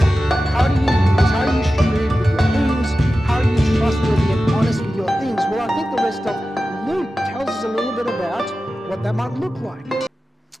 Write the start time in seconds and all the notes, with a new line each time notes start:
0.00 D2 D3 A3 D4 F#4 A4, kick, floor tom
0.16 A4
0.31 D5 F#5
0.46 F#5
0.59 A1 D5 F#5, kick, snare, floor tom
0.76 A4, floor tom
0.88 F#2 F#4 A4 A5, floor tom
0.92 D4 F#4
1.06 A4, mid tom
1.18 D3 A3 D4 F#4 A4 F#5 D6, kick, floor tom
1.36 F#5
1.41 F#5
1.47 A4 D#5, floor tom
1.51 F#4
1.65 A4, floor tom
1.78 D2 A3 D4 F#4 A4 D5, kick, snare
1.95 A4
2.09 A1 D5, floor tom, mid tom
2.24 F#5, mid tom
2.39 D2 D3 A3 D4 F#4 A4 F#5, kick, floor tom
2.54 A4
2.68 D4 F#4 A4 D5
2.84 F#5
2.99 A1 D5, kick, snare, floor tom
3.13 A4, floor tom
3.27 D4 F#4 A4, floor tom
3.43 A4, mid tom
3.57 D2 D3 A3 D4 F#4 A4 D5, kick, snare
3.74 F#5, snare
3.86 D4 F#4 A4 D5
4.03 A4, snare
4.16 A1 A3 D4 F#4 A4, kick, snare
4.33 A4
4.47 D5, snare
4.62 F#5, snare
4.76 G2 G3 D4 G4 A#4
5.07 D4 G5
5.38 G5
5.66 G3 A#5
5.96 G4 G5
6.26 D3 A#4 F#5
6.57 G4 G5
6.87 A#4
7.15 G2 G5
7.47 D#5
7.78 D5
8.07 G3 C5
8.37 G4 D5
8.66 D3 A#4
8.96 A#2
9.26 C3
9.55 D3
9.85 C4
9.91 C5
10.01 D4